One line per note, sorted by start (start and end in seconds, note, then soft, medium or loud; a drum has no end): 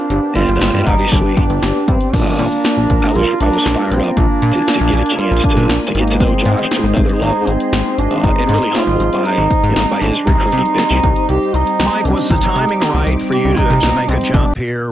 0.00 0.35 D4 loud
0.10 0.20 G1 loud
0.10 2.10 B3 medium
0.10 2.10 D4 medium
0.10 2.10 G4 medium
0.10 2.12 B4 medium
0.10 2.12 D5 medium
0.10 2.12 G5 medium
0.10 2.12 D6 medium
0.10 closed hi-hat medium
0.35 0.45 G1 loud
0.35 0.83 F4 loud
0.35 closed hi-hat medium
0.48 0.58 G1 loud
0.48 closed hi-hat soft
0.61 0.71 G1 loud
0.61 snare loud
0.61 closed hi-hat medium
0.74 0.84 G2 medium
0.86 0.96 G1 loud
0.86 1.13 D#4 medium
0.86 kick medium
0.86 closed hi-hat medium
0.99 closed hi-hat medium
1.12 1.22 G1 loud
1.12 1.37 D4 medium
1.12 kick medium
1.12 closed hi-hat medium
1.37 1.47 G1 loud
1.37 1.85 D4 medium
1.37 kick medium
1.37 closed hi-hat medium
1.50 1.60 G1 loud
1.50 closed hi-hat medium
1.63 1.73 G1 loud
1.63 snare loud
1.63 closed hi-hat medium
1.88 1.98 G2 loud
1.88 2.15 C4 medium
1.88 kick medium
1.88 closed hi-hat medium
2.01 closed hi-hat medium
2.14 2.23 A#1 loud
2.14 5.91 A#3 medium
2.14 5.91 D4 medium
2.14 3.17 D4 loud
2.14 5.91 F4 medium
2.14 5.91 A#4 medium
2.14 5.91 D5 medium
2.14 4.15 A#5 medium
2.14 kick loud
2.14 closed hi-hat medium
2.14 crash medium
2.39 2.49 A#2 loud
2.39 closed hi-hat medium
2.52 closed hi-hat soft
2.64 snare loud
2.64 closed hi-hat medium
2.77 2.87 A#1 medium
2.90 3.00 A#1 medium
2.90 kick medium
2.90 closed hi-hat medium
3.03 closed hi-hat medium
3.15 3.25 A#1 loud
3.15 3.40 F4 loud
3.15 closed hi-hat medium
3.40 3.51 A#1 loud
3.40 3.88 D4 loud
3.40 closed hi-hat medium
3.53 closed hi-hat medium
3.66 3.76 A#1 loud
3.66 snare loud
3.66 closed hi-hat medium
3.92 4.01 A#1 medium
3.92 4.19 C4 medium
3.92 closed hi-hat medium
4.04 closed hi-hat medium
4.17 4.27 A#1 loud
4.17 5.20 D4 loud
4.17 5.93 G#5 medium
4.17 kick loud
4.17 closed hi-hat medium
4.42 4.52 A#2 loud
4.42 closed hi-hat medium
4.55 closed hi-hat soft
4.68 snare loud
4.68 closed hi-hat medium
4.81 4.90 A#1 loud
4.93 5.03 A#1 loud
4.93 closed hi-hat medium
5.06 closed hi-hat medium
5.19 5.43 F4 loud
5.19 closed hi-hat medium
5.31 5.41 A#1 loud
5.44 5.81 D4 loud
5.44 kick medium
5.44 closed hi-hat medium
5.57 5.67 A#2 loud
5.57 closed hi-hat medium
5.69 5.79 A#1 loud
5.69 snare loud
5.69 closed hi-hat medium
5.95 6.24 G#1 loud
5.95 9.98 G#3 medium
5.95 6.22 A#3 medium
5.95 9.98 C4 medium
5.95 9.98 D#4 medium
5.95 10.23 G#4 medium
5.95 14.30 C5 medium
5.95 14.30 D#5 medium
5.95 12.27 C6 medium
5.95 closed hi-hat medium
6.07 closed hi-hat medium
6.20 6.95 C4 medium
6.20 kick loud
6.20 closed hi-hat medium
6.46 6.56 G#2 loud
6.46 closed hi-hat medium
6.59 closed hi-hat soft
6.71 snare loud
6.71 closed hi-hat medium
6.84 6.94 G#1 medium
6.97 7.07 G#1 medium
6.97 kick loud
6.97 closed hi-hat medium
7.09 closed hi-hat medium
7.22 7.32 G#1 loud
7.22 7.49 D#4 medium
7.22 closed hi-hat medium
7.47 7.57 G#1 loud
7.47 8.00 C4 medium
7.47 closed hi-hat medium
7.60 closed hi-hat medium
7.73 7.83 G#1 loud
7.73 snare loud
7.73 closed hi-hat medium
7.98 8.08 G#1 medium
7.98 8.25 D4 medium
7.98 closed hi-hat medium
8.11 closed hi-hat medium
8.24 8.34 G#1 loud
8.24 8.74 D#4 loud
8.24 kick loud
8.24 closed hi-hat medium
8.49 8.59 G#2 loud
8.49 closed hi-hat medium
8.62 closed hi-hat soft
8.75 9.27 F4 loud
8.75 snare loud
8.75 closed hi-hat medium
8.87 8.97 G#1 loud
9.00 9.10 G#1 loud
9.00 closed hi-hat medium
9.13 closed hi-hat medium
9.25 10.03 D#4 loud
9.25 closed hi-hat medium
9.38 9.48 G#1 loud
9.51 kick medium
9.51 closed hi-hat medium
9.64 9.73 G#2 loud
9.64 closed hi-hat medium
9.76 9.86 G#1 loud
9.76 snare loud
9.76 closed hi-hat medium
10.02 10.12 G#1 medium
10.02 10.29 D4 medium
10.02 open hi-hat medium
10.14 closed hi-hat medium
10.27 10.37 C2 loud
10.27 14.30 G3 medium
10.27 14.30 C4 medium
10.27 14.30 D#4 medium
10.27 11.28 D#4 loud
10.27 14.30 G4 medium
10.27 kick loud
10.27 closed hi-hat medium
10.52 10.62 C3 loud
10.52 closed hi-hat medium
10.65 closed hi-hat soft
10.78 snare loud
10.78 closed hi-hat medium
10.91 11.01 C2 loud
11.03 11.13 C2 loud
11.03 kick medium
11.03 closed hi-hat medium
11.16 closed hi-hat medium
11.29 11.39 C2 loud
11.29 11.56 G4 loud
11.29 closed hi-hat medium
11.54 11.64 C2 medium
11.54 12.07 D#4 loud
11.54 closed hi-hat medium
11.67 closed hi-hat medium
11.80 11.89 C2 loud
11.80 snare loud
11.80 closed hi-hat medium
12.05 12.15 C2 medium
12.05 12.30 D4 medium
12.05 closed hi-hat medium
12.18 closed hi-hat medium
12.30 12.40 C2 loud
12.30 13.01 D#4 loud
12.30 14.32 D6 medium
12.30 kick loud
12.30 closed hi-hat medium
12.56 12.66 C3 loud
12.56 closed hi-hat medium
12.69 closed hi-hat soft
12.81 snare loud
12.81 closed hi-hat medium
12.94 13.04 C2 loud
13.07 13.17 C2 loud
13.07 closed hi-hat medium
13.20 closed hi-hat medium
13.32 13.59 G4 loud
13.32 closed hi-hat medium
13.45 13.55 C2 loud
13.57 14.10 D#4 loud
13.57 kick medium
13.57 closed hi-hat medium
13.70 13.80 C3 loud
13.70 closed hi-hat medium
13.83 13.93 C2 loud
13.83 snare loud
13.83 closed hi-hat medium
14.08 14.18 C2 loud
14.08 14.35 C4 medium
14.08 closed hi-hat medium
14.21 closed hi-hat medium
14.34 14.44 G1 loud
14.34 14.54 G3 medium
14.34 14.54 B3 medium
14.34 14.54 D4 medium
14.34 14.54 D4 loud
14.34 14.54 G4 medium
14.34 14.54 B4 medium
14.34 14.54 D5 medium
14.34 14.54 B5 medium
14.34 kick loud
14.34 closed hi-hat medium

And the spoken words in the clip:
and uh, and obviously, um, I was I was fired up to, to get a chance to to get to know Josh to another level uh, and really humbled by you know by his recruiting pitch. Mike, was the timing right for you to, to make a jump here?